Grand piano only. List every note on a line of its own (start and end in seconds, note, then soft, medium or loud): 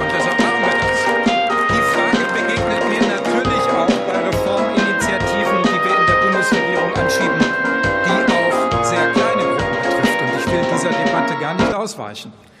0.00 0.59 D#3 medium
0.19 0.29 A#3 medium
0.19 0.29 G4 medium
0.19 0.29 G#4 medium
0.19 0.29 C5 medium
0.63 0.73 A#3 medium
0.63 0.73 G4 medium
0.63 0.73 G#4 medium
0.63 0.73 C5 medium
1.06 1.16 A#3 medium
1.06 1.16 G4 medium
1.06 1.16 G#4 medium
1.06 1.16 A#4 medium
1.50 1.60 A#3 medium
1.50 1.60 G4 medium
1.50 1.60 G#4 medium
1.50 1.60 A#4 medium
1.69 2.34 C#3 medium
1.94 2.04 A#3 medium
1.94 2.04 D#4 medium
1.94 2.04 F4 medium
1.94 2.04 C#5 medium
2.38 2.48 A#3 medium
2.38 2.48 D#4 medium
2.38 2.48 F4 medium
2.38 2.48 C#5 medium
2.80 2.91 A#3 medium
2.80 2.91 D#4 medium
2.80 2.91 F4 medium
2.80 2.91 C5 medium
3.25 3.35 A#3 medium
3.25 3.35 D#4 medium
3.25 3.36 F4 medium
3.25 3.35 G#4 loud
3.45 4.09 C3 medium
3.69 3.79 A#3 medium
3.69 3.79 E4 medium
3.69 3.79 G#4 medium
3.69 3.79 C#5 medium
4.13 4.23 A#3 medium
4.13 4.23 E4 medium
4.13 4.23 G#4 medium
4.13 4.23 E5 medium
4.57 4.67 A#3 medium
4.57 4.67 E4 medium
4.57 4.67 G#4 medium
4.57 4.67 E5 medium
5.02 5.11 A#3 medium
5.02 5.11 E4 medium
5.02 5.11 G#4 medium
5.02 5.12 E5 medium
5.45 5.55 G#3 medium
5.45 5.55 D#4 medium
5.45 5.55 G4 medium
5.45 5.55 A#4 medium
5.90 5.99 G#3 medium
5.90 6.00 D#4 medium
5.90 5.99 G4 medium
5.90 6.00 A#4 medium
6.34 6.43 G#3 medium
6.34 6.43 D#4 medium
6.34 6.44 G4 medium
6.34 6.43 C5 medium
6.76 6.86 G#3 medium
6.76 6.87 D#4 medium
6.76 6.87 G4 medium
6.76 6.87 C5 medium
6.96 7.60 C3 medium
7.20 7.30 A#3 medium
7.20 7.30 C#4 medium
7.20 7.30 E4 medium
7.20 7.31 C5 medium
7.64 7.74 A#3 medium
7.64 7.74 C#4 medium
7.64 7.74 E4 medium
7.64 7.74 A#4 medium
8.09 8.18 A#3 medium
8.09 8.19 C#4 medium
8.09 8.18 E4 medium
8.09 8.18 G4 medium
8.52 8.62 A#3 medium
8.52 8.62 C#4 medium
8.52 8.62 E4 medium
8.52 8.62 G4 medium
8.71 9.36 A#2 medium
8.96 9.06 G#3 medium
8.96 9.06 C#4 medium
8.96 9.06 F4 medium
8.96 9.06 A#4 medium
9.41 9.50 G#3 medium
9.41 9.50 C#4 medium
9.41 9.51 F4 medium
9.41 9.50 A#4 medium
9.85 9.94 G#3 medium
9.85 9.94 C#4 medium
9.85 9.94 F4 medium
9.85 9.94 C#5 medium
10.28 10.38 G#3 medium
10.28 10.38 C#4 medium
10.28 10.38 F4 medium
10.28 10.38 A#4 medium
10.48 11.12 C3 medium
10.72 10.81 A#3 medium
10.72 10.81 C#4 medium
10.72 10.81 E4 medium
10.72 10.82 C5 medium
11.16 11.25 A#3 medium
11.16 11.26 C#4 medium
11.16 11.26 E4 medium
11.16 11.26 A#4 medium
11.59 11.72 A#3 loud
11.59 11.72 C#4 medium
11.59 11.72 E4 medium
11.59 11.72 A#4 medium